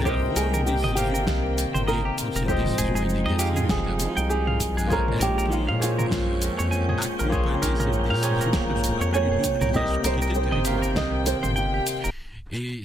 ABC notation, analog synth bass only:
X:1
M:4/4
L:1/16
Q:"Swing 16ths" 1/4=99
K:Bbdor
V:1 name="Analog synth bass" clef=bass
C,, z C,,3 G,,,3 C,,2 z G,,,2 z2 F,,,- | F,,, z F,,,3 F,,3 F,,,2 z C,,4 B,,,- | B,,, z B,,,3 B,,3 B,,,2 z F,,2 z2 B,,,- | B,,, z B,,,3 B,,3 B,,,2 z F,,2 z2 C,,- |
C,, z C,,3 G,,,3 C,,2 z G,,,2 z2 F,,, |]